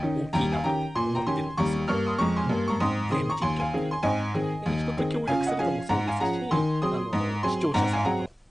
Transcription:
Already playing: D#5 G5
0.03 D#3 C#4 D#4
0.33 D#2 G3 G5 A#5
0.52 F5 G#5
0.64 D#3 C#4 G4 G5 A#5
0.95 A#2 G#5 C6
1.15 G5 A#5
1.27 D#3 C#4 G4 G#5 C6
1.57 D#2 G3 A#5 C#6
1.88 G2 A#3 C#6 F6
2.06 C6 D#6
2.19 F2 G#3 A#5 C#6
2.36 G#5 C6
2.49 G2 A#3
2.68 A#5 C#6
2.80 G#2 C4 C6 D#6
3.11 D#3 C4 G#4 C6 D#6
3.30 A#5 C#6
3.42 D#2 G#5 C6
3.60 F5 G#5
3.74 D#3 C4 G#4
3.91 G#5 C6
4.03 G#2 C4 D#5 G#5
4.34 D#3 C4 G#4
4.66 D#2
4.97 D#3 C4 G#4
5.28 C#3 F4 F5 G#5
5.47 D#5 F#5
5.59 F3 C#4 G#4 F5 G#5
5.89 G#2 F#5 A#5
6.08 F5 G#5
6.20 F3 C#4 G#4 F#5 A#5
6.51 D#3 G#5 C6
6.82 F#3 C4 G#4 C6 D#6
7.13 G#2
7.43 F#3 C4 G#4 G#5 C6
7.74 G#2 C4 F#5 A#5
7.93 F5 G#5
8.05 F#3 C4 G#4 F#5 A#5

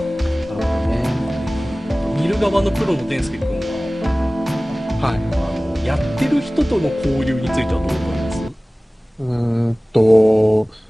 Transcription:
Already playing: F3 A3 C4 E4
0.00 C5
0.19 D2, ride
0.42 ride
0.59 D2 A3 C4, ride
0.63 E4
0.85 kick
1.04 A5, snare, ride, shaker
1.28 E5, snare
1.47 C2 A5, ride
1.85 A3
1.89 C4 D5, kick, ride
1.94 E4
2.16 snare
2.33 D2, ride
2.56 A1 D5
2.75 A5, snare, ride, shaker
2.99 ride
3.19 D2, snare, ride
3.41 C5, kick
3.62 ride
4.02 C2 A3 C4, ride
4.06 E4, snare
4.46 A5, snare, ride, shaker
4.70 E5, snare
4.89 A1 A5, ride
5.12 A1
5.28 F3 A3 A4 D5
5.33 D2 C4, kick, ride
5.37 E4
5.56 ride
5.75 D2, ride
5.98 A1 D5, snare
6.17 A5, snare, ride, shaker
6.61 D2, ride
6.84 C5
7.03 D2, ride
7.27 ride
7.44 D2 F3 C4, ride
7.49 E4
7.70 kick
7.89 A5, snare, ride, shaker
8.12 E5, snare
8.31 C2 A5, ride

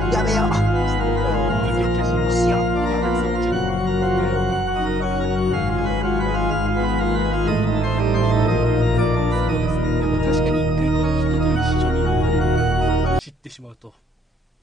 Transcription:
Already playing: G#1 G#2
0.01 F#3 F4
0.18 B4
0.26 G#3
0.34 F4
0.50 G#1 G#2 F5
0.67 F4
0.75 B3
0.84 B4
1.00 A#3 F4
1.17 B4
1.25 G#3
1.34 F4
1.49 A#1 A#2 F5
1.66 F4
1.76 F3
1.84 A#4
2.00 D#3 F4
2.17 A#4
2.27 F3
2.35 F4
2.51 A#1 A#2 F5
2.69 F4
2.76 D4
2.86 A#4
3.02 B3 F4
3.18 A#4
3.25 F3
3.35 F4
3.52 F#1 F#2 F#5
3.70 F#4
3.78 F#3
3.86 A#4
4.02 F3 F#4
4.18 A#4
4.26 F#3
4.35 F#4
4.51 F#1 F#2 F#5
4.68 F#4
4.76 D#4
4.86 A#4
5.02 C#4 F#4
5.20 A#4
5.29 F#3
5.37 F#4
5.53 G#1 G#2 F5
5.69 F4
5.77 G#3
5.85 B4
6.03 F#3 F4
6.20 B4
6.27 G#3
6.34 F4
6.50 G#1 G#2 F5
6.67 F4
6.76 B3
6.83 B4
7.00 A#3 F4
7.15 B4
7.24 G#3
7.32 F4
7.47 A1 A2 D#5
7.66 D#4
7.75 A3
7.83 C5
7.99 G3 D#4
8.14 C5
8.23 A3
8.31 D#4
8.47 A#1 A#2 D#5
8.65 D#4
8.82 A#4
8.99 A#1 A#2 D5
9.16 D4
9.32 B4
9.49 D#1 D#2 D#5
9.67 D#4
9.75 A#2
9.84 A#4
10.02 G#2 D#4
10.19 A#4
10.27 A#2
10.35 D#4
10.52 D#1 D#2 D#5
10.70 D#4
10.78 D#4
10.88 A#4
11.03 C#4 D#4
11.22 A#4
11.30 A#2
11.40 D#4
11.56 D#1 D#2 F#5
11.73 F#4
11.81 A#2
11.90 A#4
12.06 G#2 F#4
12.23 A#4
12.32 A#2
12.41 F#4
12.57 D#1 D#2 F#5
12.73 F#4
12.81 D#4
12.89 A#4
13.06 C#4 F#4

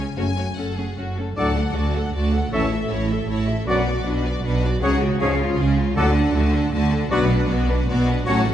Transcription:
Already playing: C#2 C#3 G#5
0.16 F#1 F#2 C#3 A3 C#4 F#4 C#5 G#5
0.37 A3 C#4 F#4 C#5
0.57 F#1 F#2 A3 C#4 A4 F#5
0.77 A3 C#4 G#4
0.98 F#1 F#2 A3 C#4 F#4
1.18 A3 C#4 A4
1.37 D2 A2 F#3 D4 F#4 A4 D5 F#5 A5
1.58 A4 F#5
1.75 D2 F#4 D5 A5
1.95 A4 F#5
2.15 D2 F#4 D5 A5
2.34 A4 F#5
2.52 A1 A2 E3 C#4 E4 A4 C#5 E5 A5
2.72 A4 E5
2.91 A1 A2 E4 C#5 A5
3.10 A4 E5
3.29 A1 A2 E4 C#5 A5
3.48 A4 E5
3.67 B1 F#2 B2 F#3 B3 D4 F#4 B4 D5 F#5
3.87 F#4 D5
4.06 B1 B2 D4 B4 F#5
4.26 F#4 D5
4.44 B1 B2 D4 B4 F#5
4.63 F#4 D5
4.81 C#2 G#2 C#3 F#3 C#4 G#4 C#5 F#5
5.00 F#4 C#5
5.19 C#2 G#2 C#3 F3 C#4 G#4 C#5 F5
5.40 F4 C#5
5.58 C#2 C#3 C#4 G#4 F5
5.77 F4 C#5
5.97 D2 A2 D3 F#3 A3 D4 F#4 A4 D5 F#5 A5
6.16 D4 A4 F#5
6.34 D2 D3 A3 F#4 A5
6.54 D4 A4 F#5
6.73 D2 D3 A3 F#4 A5
6.92 D4 A4 F#5
7.11 B1 F#2 B2 F#3 B3 D4 F#4 B4 D5 F#5
7.31 D4 B4 F#5
7.50 B1 B2 B3 F#4 D5
7.70 D4 B4 F#5
7.88 B1 B2 B3 F#4 D5
8.08 D4 B4 F#5
8.25 A1 A2 F#3 A3 C#4 F#4 C#5 F#5 A5
8.46 C#4 A4 F#5

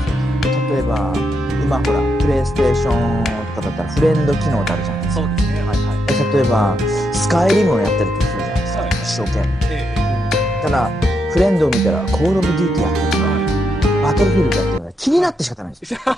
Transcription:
Already playing: C3 D4
0.07 C2 D#3, kick, shaker
0.42 C3 C5, finger snap, shaker
0.78 C2, shaker
0.96 finger snap, shaker
1.13 D2 C3 G4, shaker
1.32 D4
1.49 C2 D#3, shaker
1.67 shaker
1.84 C3 G#4, finger snap, shaker
2.20 F1 F2, kick, shaker
2.38 shaker
2.55 F1 F2 G#4, shaker
2.74 C4
2.90 F1 F3, kick, shaker
3.26 F2, finger snap, shaker
3.61 D2 F3, shaker
3.97 C2 F2, kick, shaker
4.15 C4
4.31 G#1 F3, shaker
4.50 shaker
4.67 F2, finger snap, shaker
5.02 G1 F3, shaker
5.38 G#1 G#3, kick, tambourine, shaker
5.56 D#4
5.73 G#1 C4, kick, tambourine, shaker
5.91 shaker
6.08 G#2 G#3 C5, finger snap, tambourine, shaker
6.44 G#1 C4, tambourine, shaker
6.79 A#1 G#3 G#4, shaker
6.97 D#4
7.14 G#1 C4, shaker
7.32 shaker
7.49 G#3 A#4, finger snap, tambourine, shaker
7.85 G#1 C4 C5, tambourine, shaker
8.20 A#1 A#2, kick, tambourine, shaker
8.39 F4
8.55 A#1 F3, kick, tambourine, shaker
8.91 A#2, finger snap, tambourine, shaker
9.26 C2 F3, tambourine, shaker
9.44 finger snap
9.61 A#1 A#2, kick, tambourine, shaker
9.79 F4
9.96 G#1 F3, kick, tambourine, shaker
10.31 A#2 C5, finger snap, tambourine, shaker
10.67 D2 F3, tambourine, shaker
10.85 shaker
11.02 D#2 G3 A#3 D4 G4 A#4 G5, kick, tambourine, shaker
11.37 D#2 A#3, kick, tambourine, shaker
11.56 shaker
11.73 G3, finger snap, tambourine, shaker
12.07 D2 D4, tambourine, shaker
12.25 finger snap, shaker
12.42 D#2 D#3 A#4, tambourine, shaker
12.77 D#2 F4, shaker
12.95 G4
13.11 G3 G4, finger snap, tambourine, shaker
13.47 G1 D4, tambourine, shaker
13.82 G#1 D#3 G#3 C4 G#4 C5, kick, tambourine, shaker
14.17 G#1 C4 A#4, kick, tambourine, shaker
14.52 C4, finger snap, tambourine, shaker

